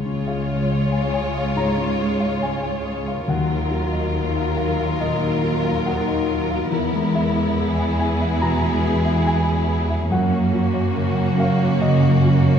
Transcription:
0.00 1.53 C#2 soft
0.00 3.25 C#2 soft
0.00 3.32 C#3 soft
0.00 3.25 G#3 soft
0.00 3.25 F4 soft
0.00 3.25 C#5 soft
0.00 0.20 F5 soft
0.05 0.41 C#4 soft
0.27 1.98 C#4 soft
0.27 0.62 G#4 soft
0.27 0.47 F5 soft
0.49 0.84 F5 soft
0.70 1.55 G#3 soft
0.70 1.05 C#5 soft
0.92 1.12 G#5 soft
1.12 2.84 G#4 soft
1.12 1.47 C#5 soft
1.12 1.53 G#5 soft
1.34 1.69 F5 soft
1.56 1.91 G#2 soft
1.56 2.40 G#3 soft
1.56 2.39 A#5 medium
1.77 2.12 C#4 soft
1.98 3.32 C#4 soft
1.98 2.33 G#4 soft
2.20 2.55 F5 soft
2.41 3.32 G#3 soft
2.41 2.77 C#5 soft
2.41 2.61 G#5 soft
2.63 2.98 G#5 soft
2.85 3.32 G#4 soft
2.85 3.20 C#5 soft
3.07 3.29 F5 soft
3.28 4.97 D#2 soft
3.28 6.67 D#2 soft
3.28 6.75 D#3 soft
3.28 6.68 F#3 soft
3.28 6.68 F4 soft
3.28 7.58 A#4 soft
3.28 4.54 F#5 soft
3.50 3.85 A#3 soft
3.71 4.06 F#3 soft
3.71 5.43 A#3 soft
3.92 4.27 D#5 soft
4.15 5.00 D#4 soft
4.15 4.49 A#4 soft
4.36 4.55 F5 soft
4.57 6.75 F#3 soft
4.57 4.92 A#4 soft
4.57 4.78 F5 soft
4.79 5.14 F5 soft
5.00 5.35 A#2 soft
5.00 5.85 D#4 soft
5.00 5.82 D#5 medium
5.22 5.57 A#3 soft
5.44 5.78 F#3 soft
5.44 6.75 A#3 soft
5.64 5.99 F5 soft
5.85 6.75 D#4 soft
5.85 6.20 A#4 soft
5.85 6.68 F#5 soft
6.07 6.42 D#5 soft
6.29 6.75 A#4 soft
6.29 6.63 A#4 soft
6.50 6.72 F5 soft
6.71 10.07 E2 soft
6.71 8.39 E2 soft
6.71 10.15 E3 soft
6.71 10.11 B3 soft
6.71 10.08 E4 soft
6.93 7.27 G#3 soft
7.14 8.83 G#3 soft
7.14 7.49 G#4 soft
7.14 7.34 E5 medium
7.35 7.70 E5 soft
7.57 8.41 E4 soft
7.57 7.91 G#4 soft
7.57 10.12 G#4 soft
7.78 7.98 G#5 soft
7.99 8.34 G#4 soft
7.99 9.68 G#4 soft
7.99 8.39 G#5 medium
8.21 8.55 E5 soft
8.42 8.76 B2 soft
8.42 9.26 E4 soft
8.42 9.23 A#5 medium
8.63 8.97 G#3 soft
8.84 10.15 G#3 soft
8.84 9.18 G#4 soft
9.05 9.39 E5 soft
9.26 10.15 E4 soft
9.26 9.61 G#4 soft
9.26 9.46 G#5 medium
9.48 9.82 G#5 soft
9.69 10.03 G#4 soft
9.69 10.15 G#4 soft
9.89 10.11 E5 soft
10.10 11.77 F#2 soft
10.10 12.59 F#2 soft
10.10 12.59 F#2 medium
10.10 12.59 A#3 soft
10.10 12.59 C#4 soft
10.10 12.59 F#4 soft
10.10 11.15 F#5 medium
10.32 10.66 A#3 soft
10.53 12.24 A#3 soft
10.53 10.87 F#4 soft
10.73 11.08 C#5 soft
10.95 11.81 C#3 soft
10.95 11.30 A#4 soft
11.16 11.51 F#5 soft
11.38 12.59 F#4 soft
11.38 11.72 A#4 soft
11.38 11.79 F5 medium
11.59 11.94 C#5 soft
11.80 12.16 C#3 soft
11.80 12.59 C#3 soft
11.80 12.59 D#5 medium
12.02 12.38 A#3 soft
12.25 12.59 A#3 soft
12.25 12.59 F#4 soft
12.47 12.59 C#5 soft

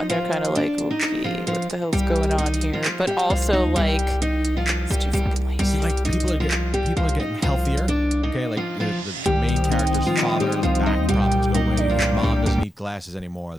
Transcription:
0.10 0.53 F3 medium
0.10 0.53 F4 loud
0.10 closed hi-hat medium
0.33 closed hi-hat soft
0.45 closed hi-hat medium
0.55 0.89 D4 medium
0.55 0.89 D5 medium
0.55 closed hi-hat medium
0.78 closed hi-hat medium
0.91 1.22 D#4 medium
0.91 1.23 D#5 medium
1.01 clap loud
1.01 closed hi-hat medium
1.24 1.43 F3 medium
1.24 1.43 F4 medium
1.47 1.66 F3 medium
1.47 1.66 F4 medium
1.47 closed hi-hat medium
1.55 closed hi-hat medium
1.62 closed hi-hat soft
1.70 closed hi-hat medium
1.93 2.70 C2 loud
1.93 2.36 G3 medium
1.93 2.36 G4 loud
1.93 closed hi-hat medium
2.16 closed hi-hat soft
2.23 closed hi-hat medium
2.31 closed hi-hat medium
2.38 2.71 D#4 medium
2.38 2.72 D#5 medium
2.38 closed hi-hat medium
2.46 closed hi-hat medium
2.54 closed hi-hat medium
2.61 closed hi-hat medium
2.73 3.06 F3 medium
2.73 3.05 F4 medium
2.84 clap loud
2.84 closed hi-hat medium
3.07 3.27 G3 medium
3.07 3.26 G4 medium
3.07 closed hi-hat medium
3.19 closed hi-hat medium
3.30 3.67 C2 loud
3.30 3.49 F3 medium
3.30 3.49 F4 medium
3.30 closed hi-hat soft
3.42 closed hi-hat medium
3.53 3.72 D#4 medium
3.53 3.72 D#5 medium
3.65 3.75 D#2 loud
3.76 4.86 C2 loud
3.76 4.19 G3 medium
3.76 4.19 G4 loud
3.76 closed hi-hat medium
3.99 closed hi-hat medium
4.22 4.55 D#4 medium
4.22 4.55 D#5 medium
4.22 closed hi-hat medium
4.45 closed hi-hat medium
4.57 4.89 F3 medium
4.57 4.88 F4 medium
4.67 clap loud
4.67 closed hi-hat medium
4.90 5.12 C2 loud
4.90 5.10 G3 medium
4.90 5.09 G4 medium
5.13 5.25 C2 loud
5.13 5.33 G3 medium
5.13 5.32 G4 medium
5.13 closed hi-hat medium
5.26 5.58 C2 loud
5.36 closed hi-hat medium
5.59 6.93 C2 loud
5.59 6.03 G3 medium
5.59 6.02 G4 loud
5.59 closed hi-hat medium
5.82 closed hi-hat soft
5.90 closed hi-hat medium
5.97 closed hi-hat medium
6.05 6.38 D#4 medium
6.05 6.38 D#5 medium
6.05 closed hi-hat medium
6.13 closed hi-hat medium
6.20 closed hi-hat medium
6.28 closed hi-hat medium
6.40 6.72 F3 medium
6.40 6.72 F4 medium
6.51 clap loud
6.51 closed hi-hat medium
6.74 6.93 G3 medium
6.74 6.93 G4 medium
6.74 closed hi-hat medium
6.86 closed hi-hat medium
6.97 7.19 C2 loud
6.97 7.16 F3 medium
6.97 7.16 F4 medium
6.97 closed hi-hat soft
7.09 closed hi-hat medium
7.20 7.38 D#4 medium
7.20 7.39 D#5 medium
7.42 8.30 C2 loud
7.42 7.86 F3 medium
7.42 7.85 F4 loud
7.42 closed hi-hat medium
7.65 closed hi-hat soft
7.77 closed hi-hat medium
7.88 8.21 D4 medium
7.88 8.22 D5 medium
7.88 closed hi-hat medium
8.11 closed hi-hat medium
8.23 8.55 D#4 medium
8.23 8.55 D#5 medium
8.34 reverse cymbal medium
8.57 8.76 F3 medium
8.57 8.76 F4 medium
8.80 8.99 F3 medium
8.80 8.99 F4 medium
9.26 10.03 C2 loud
9.26 10.40 D#3 medium
9.26 9.69 G3 medium
9.26 9.69 G4 loud
9.26 11.07 C5 medium
9.26 10.59 G5 loud
9.26 12.63 G5 medium
9.26 11.07 D#6 medium
9.26 closed hi-hat medium
9.49 10.63 G3 medium
9.49 closed hi-hat soft
9.56 closed hi-hat medium
9.64 closed hi-hat medium
9.71 10.62 C4 medium
9.71 10.04 D#4 medium
9.71 10.05 D#5 medium
9.71 closed hi-hat medium
9.79 closed hi-hat medium
9.87 closed hi-hat medium
9.94 closed hi-hat medium
10.07 10.39 F3 medium
10.07 10.38 F4 medium
10.17 11.09 D#5 loud
10.17 clap loud
10.17 closed hi-hat medium
10.40 10.60 G3 medium
10.40 11.09 D#4 medium
10.40 10.59 G4 medium
10.40 closed hi-hat medium
10.52 closed hi-hat medium
10.63 11.00 C2 loud
10.63 10.82 F3 medium
10.63 11.09 C4 medium
10.63 10.82 F4 medium
10.63 10.85 F5 medium
10.63 closed hi-hat soft
10.75 closed hi-hat medium
10.86 11.09 G3 medium
10.86 11.05 D#4 medium
10.86 11.08 D#5 medium
10.86 11.05 D#5 medium
10.98 11.08 D#2 loud
11.09 12.19 C2 loud
11.09 12.23 A#2 loud
11.09 11.52 G3 medium
11.09 11.52 G4 loud
11.09 12.63 A#4 medium
11.09 11.74 G5 loud
11.09 12.63 D6 medium
11.09 closed hi-hat medium
11.32 12.46 G3 medium
11.32 closed hi-hat medium
11.55 12.44 A#3 medium
11.55 11.88 D#4 medium
11.55 11.88 D#5 medium
11.55 closed hi-hat medium
11.77 12.22 D4 medium
11.77 12.42 D5 medium
11.77 closed hi-hat medium
11.89 12.22 F3 medium
11.89 12.21 F4 medium
12.00 12.63 D5 loud
12.00 clap loud
12.00 closed hi-hat medium
12.23 12.45 C2 loud
12.23 12.43 G3 medium
12.23 12.63 D4 medium
12.23 12.42 G4 medium
12.46 12.58 C2 loud
12.46 12.63 G3 medium
12.46 12.63 A#3 medium
12.46 12.63 G4 medium
12.46 closed hi-hat medium
12.58 12.63 C2 loud

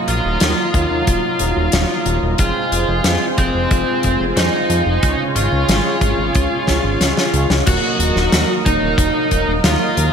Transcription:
0.00 0.70 F#3 loud
0.00 2.36 F#3 medium
0.00 0.70 A#3 medium
0.00 0.70 D#4 medium
0.00 0.70 F4 loud
0.00 2.36 F5 medium
0.00 2.35 A#5 medium
0.00 2.35 D#6 medium
0.08 0.21 A#1 medium
0.08 2.26 F4 medium
0.08 closed hi-hat medium
0.25 0.38 D#1 medium
0.40 0.54 D#2 loud
0.40 snare loud
0.40 closed hi-hat loud
0.74 0.87 D#2 medium
0.74 2.35 F#3 medium
0.74 2.35 A#3 medium
0.74 2.35 D#4 medium
0.74 2.35 F4 loud
0.74 kick loud
0.74 closed hi-hat medium
0.91 1.03 D#2 medium
1.07 1.20 D#1 loud
1.07 kick loud
1.07 closed hi-hat loud
1.39 1.53 D#1 medium
1.39 closed hi-hat medium
1.57 1.69 D#1 medium
1.72 1.86 D#1 loud
1.72 snare loud
1.72 closed hi-hat loud
2.06 2.19 D#1 medium
2.06 closed hi-hat medium
2.23 2.35 D#1 medium
2.38 2.52 F1 loud
2.38 3.34 G#3 loud
2.38 3.34 C4 medium
2.38 7.62 F4 medium
2.38 3.25 F4 loud
2.38 3.34 F4 medium
2.38 3.34 G#4 loud
2.38 5.00 C5 medium
2.38 5.00 C6 loud
2.38 kick loud
2.38 closed hi-hat medium
2.72 2.85 F1 medium
2.72 closed hi-hat medium
2.88 3.01 F1 medium
3.04 3.18 F2 loud
3.04 snare loud
3.04 closed hi-hat loud
3.38 3.51 F1 medium
3.38 4.99 G#3 medium
3.38 4.24 C4 medium
3.38 4.99 C4 medium
3.38 4.99 F4 medium
3.38 4.99 G#4 loud
3.38 kick medium
3.38 closed hi-hat medium
3.54 3.67 F1 medium
3.71 3.84 F1 loud
3.71 kick loud
3.71 closed hi-hat medium
4.03 4.17 F1 loud
4.03 kick medium
4.03 closed hi-hat medium
4.20 4.33 F1 medium
4.37 4.50 F2 loud
4.37 5.23 D#4 medium
4.37 snare loud
4.37 closed hi-hat loud
4.70 4.83 F2 medium
4.70 closed hi-hat medium
4.86 4.99 F1 medium
5.03 5.16 C#2 loud
5.03 5.98 C#3 loud
5.03 5.98 G#3 medium
5.03 5.98 C#4 medium
5.03 5.98 F4 medium
5.03 5.98 G#4 loud
5.03 7.64 C#5 medium
5.03 7.64 C#6 loud
5.03 kick loud
5.03 closed hi-hat medium
5.36 5.49 G#1 medium
5.36 7.53 F4 medium
5.36 closed hi-hat medium
5.52 5.65 C#2 medium
5.69 5.81 G#1 loud
5.69 snare loud
5.69 closed hi-hat loud
6.01 6.14 G#1 medium
6.01 7.30 C#3 medium
6.01 7.30 G#3 medium
6.01 7.30 C#4 medium
6.01 7.30 F4 medium
6.01 7.30 G#4 loud
6.01 kick loud
6.01 closed hi-hat medium
6.18 6.31 G#1 medium
6.35 6.48 C#2 loud
6.35 kick loud
6.35 closed hi-hat medium
6.67 6.81 C#2 loud
6.67 kick medium
6.67 snare medium
6.67 closed hi-hat medium
6.84 6.97 G#1 medium
7.01 7.13 C#2 loud
7.01 snare medium
7.01 closed hi-hat loud
7.17 snare medium
7.33 7.46 C#2 medium
7.33 7.63 G#3 medium
7.33 7.63 C#4 medium
7.33 7.63 F4 medium
7.33 7.63 G#4 medium
7.33 closed hi-hat medium
7.50 7.63 C#2 medium
7.50 snare medium
7.66 7.80 D#1 loud
7.66 8.61 F#3 loud
7.66 8.62 A#3 medium
7.66 8.62 D#4 medium
7.66 8.52 F#4 loud
7.66 8.62 F#4 loud
7.66 10.12 A#4 medium
7.66 10.12 D#5 medium
7.66 10.12 A#5 medium
7.66 10.12 D#6 loud
7.66 kick loud
7.66 closed hi-hat loud
7.66 crash loud
7.99 8.12 D#1 medium
7.99 closed hi-hat medium
8.16 8.29 D#1 medium
8.16 snare soft
8.32 8.45 D#2 loud
8.32 snare loud
8.32 closed hi-hat loud
8.65 8.79 D#1 medium
8.65 10.12 F#3 medium
8.65 10.12 A#3 medium
8.65 9.51 D#4 loud
8.65 10.12 D#4 medium
8.65 9.51 D#4 medium
8.65 10.12 A#4 loud
8.65 kick loud
8.65 closed hi-hat medium
8.82 8.95 D#1 medium
8.98 9.11 D#1 loud
8.98 kick loud
8.98 closed hi-hat loud
9.31 9.44 D#1 loud
9.31 kick medium
9.31 closed hi-hat medium
9.48 9.61 D#1 medium
9.64 9.77 D#2 loud
9.64 10.12 F4 loud
9.64 10.12 F4 medium
9.64 snare loud
9.64 closed hi-hat medium
9.97 10.10 D#2 loud
9.97 closed hi-hat medium

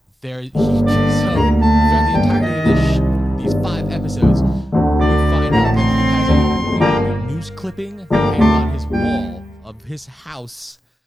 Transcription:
0.55 1.32 G1 medium
0.55 1.32 G2 medium
0.55 1.31 D3 medium
0.55 1.32 G3 medium
0.55 1.32 A#3 medium
0.59 1.33 G4 medium
0.84 1.33 D3 medium
0.84 1.34 D5 medium
1.33 2.10 D2 medium
1.33 2.10 A#2 soft
1.33 2.10 D3 medium
1.33 2.10 G3 soft
1.33 1.47 A#3 medium
1.33 2.11 G4 soft
1.33 1.49 A#5 medium
1.61 2.10 A3 medium
1.61 2.16 A5 medium
2.13 2.36 G1 medium
2.13 2.36 G2 medium
2.13 2.36 D3 medium
2.13 2.38 G3 medium
2.13 2.36 G3 soft
2.13 2.36 A#3 medium
2.13 2.36 G4 medium
2.13 2.39 G5 medium
2.40 2.89 D#3 medium
2.40 2.90 D#5 medium
2.64 3.40 C2 medium
2.64 3.40 C3 medium
2.64 3.39 D#3 medium
2.64 3.40 G3 medium
2.64 3.40 C4 medium
2.64 3.41 G4 medium
3.42 4.18 G1 medium
3.42 4.18 G2 medium
3.42 4.17 D#3 soft
3.42 4.18 G3 soft
3.42 4.18 C4 soft
3.42 4.19 G4 medium
4.22 4.43 C2 medium
4.22 4.44 C3 medium
4.22 4.43 D#3 medium
4.22 4.44 G3 medium
4.22 4.43 C4 medium
4.22 4.43 G4 medium
4.73 5.47 D2 medium
4.73 5.48 D2 medium
4.73 5.47 D3 medium
4.73 5.47 A3 medium
4.73 5.48 C4 medium
4.73 5.48 F#4 medium
5.00 5.47 D3 medium
5.00 5.48 D5 medium
5.49 6.24 A1 medium
5.49 6.25 A1 medium
5.49 6.25 A2 medium
5.49 6.23 D3 medium
5.49 6.24 A3 soft
5.49 5.62 A#3 medium
5.49 6.25 C4 soft
5.49 6.25 F#4 medium
5.49 5.64 A#5 medium
5.63 5.69 A3 medium
5.63 5.70 A5 medium
5.75 6.76 C4 medium
5.75 6.76 C6 loud
6.28 6.50 D2 medium
6.28 6.50 D3 medium
6.28 6.50 A3 medium
6.28 6.50 C4 medium
6.28 6.50 F#4 medium
6.55 6.80 F1 medium
6.61 6.67 E2 soft
6.66 6.73 F2 medium
6.73 6.80 F#2 medium
6.80 7.00 G1 medium
6.80 6.97 D3 medium
6.80 6.97 F3 medium
6.80 6.97 G3 medium
6.80 6.98 A#3 medium
6.80 6.97 G5 medium
6.80 6.97 A#5 medium
6.80 6.97 D6 medium
8.10 8.31 G1 medium
8.10 8.28 D3 medium
8.10 8.28 F3 medium
8.10 8.28 G3 medium
8.10 8.30 A#3 medium
8.10 8.30 G5 medium
8.10 8.29 A#5 medium
8.10 8.29 D6 medium
8.38 8.58 D2 medium
8.38 8.55 C3 medium
8.38 8.55 D3 medium
8.38 8.56 F#3 medium
8.38 8.56 A3 medium
8.38 8.57 A5 medium
8.38 8.57 C6 medium
8.38 8.57 D6 medium
8.90 9.13 G1 soft
8.90 9.13 G2 soft
8.90 9.16 G3 medium
8.90 9.13 A#3 soft
8.90 9.13 F4 soft
8.90 9.13 G4 medium
8.90 9.17 G5 medium

